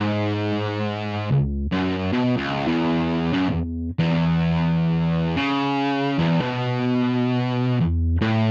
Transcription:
distorted electric guitar
Already playing: G#2
1.31 C#2
1.72 F#2
2.12 B2
2.37 C#2
2.67 E2
3.33 F#2
3.50 E2
3.99 E2
5.37 C#3
6.18 E2
6.41 B2
7.80 E2
8.21 A2

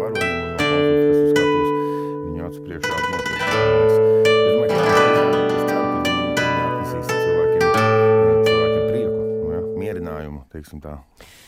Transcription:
guzheng
Already playing: B2 A4 B4
0.15 G5
0.21 E5
0.58 D3 D5
1.36 B4
2.83 B4
2.91 B4
2.98 B4
3.03 B4
3.13 B4
3.19 B4
3.26 B4
3.31 B4 B5
3.36 G5 A5
3.40 B4 E5
3.47 B4 D5
3.51 A2 A4
4.25 D5
4.69 E3 G3
4.75 A3 B3
4.83 D4 E4
4.89 G4 A4
4.95 B2 B4
5.15 G3
5.33 B3
5.49 D4
5.68 G4
6.05 D5
6.37 B2 B4
7.09 A4
7.61 G4
7.74 A2 A4
8.46 D5

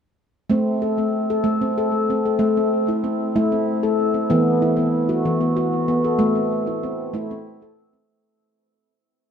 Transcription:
handpan
0.50 A3 C4
0.82 A4
0.98 C4
1.30 A4
1.44 A3
1.62 C4
1.78 A4
2.10 C4
2.26 A4
2.39 A3
2.57 C4
2.88 E4
3.04 C4
3.36 A3 E4
3.52 C4
3.83 A4
4.14 C4
4.30 E3 B3
4.62 E4
4.77 B3
5.09 F#4
5.25 E3
5.41 B3
5.57 F#4
5.88 B3
6.04 A4
6.19 A3
6.35 C4
6.67 E4
6.83 C4
7.14 A3 E4
7.31 C4
7.62 A4
7.93 C4

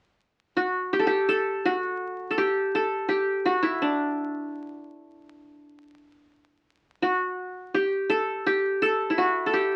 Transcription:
qanun
0.57 F#4
0.93 G4
0.99 A4
1.07 G4
1.29 A4
1.65 F#4
2.31 A4
2.38 G4
2.75 A4
3.09 G4
3.46 F#4
3.63 E4
3.82 D4
7.02 F#4
7.74 G4
8.10 A4
8.46 G4
8.82 A4
9.10 E4
9.18 F#4
9.46 A4
9.54 G4

